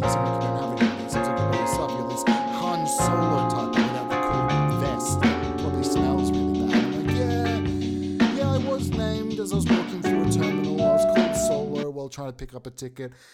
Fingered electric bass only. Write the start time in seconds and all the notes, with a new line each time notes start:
0.04 A#1
1.14 muted fingered electric bass stroke
1.38 G#1
3.01 A#1
4.13 muted fingered electric bass stroke
4.32 C2
4.50 D2
4.71 A#1
5.09 F#1
5.24 E1
5.61 F1
5.97 E1
6.94 muted fingered electric bass stroke
7.07 F#1
8.20 muted fingered electric bass stroke
8.42 G1
8.79 F1
8.93 E1
9.32 muted fingered electric bass stroke
9.53 E2
10.06 muted fingered electric bass stroke
10.26 A1
10.64 muted fingered electric bass stroke
10.80 B1